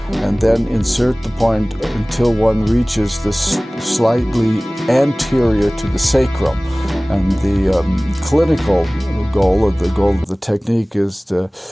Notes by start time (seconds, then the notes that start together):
Already playing: E1 E3 E4
0.09 G3 B3
0.13 D4, snare, closed hi-hat
0.19 F#4
0.38 kick
0.56 closed hi-hat
0.81 kick
0.98 closed hi-hat
1.23 closed hi-hat
1.40 F#1, closed hi-hat
1.82 E1, snare, closed hi-hat
2.09 snare
2.25 closed hi-hat
2.67 kick, closed hi-hat
3.09 closed hi-hat
3.34 F#1
3.47 G3 B3
3.51 D4, snare, closed hi-hat
3.57 F#4
3.78 snare
3.93 closed hi-hat
4.18 kick
4.35 closed hi-hat
4.61 closed hi-hat
4.77 snare, closed hi-hat
5.19 D1, snare, closed hi-hat
5.45 kick
5.62 closed hi-hat
5.87 kick
6.04 C2, kick, closed hi-hat
6.46 kick, closed hi-hat
6.84 G3 B3, closed hi-hat
6.90 D4, snare
6.95 E4
7.14 kick
7.30 closed hi-hat
7.56 kick
7.73 closed hi-hat
7.98 closed hi-hat
8.15 D2, closed hi-hat
8.57 C2, snare, closed hi-hat
8.84 snare
9.00 closed hi-hat
9.42 kick, closed hi-hat
9.84 closed hi-hat
10.10 D2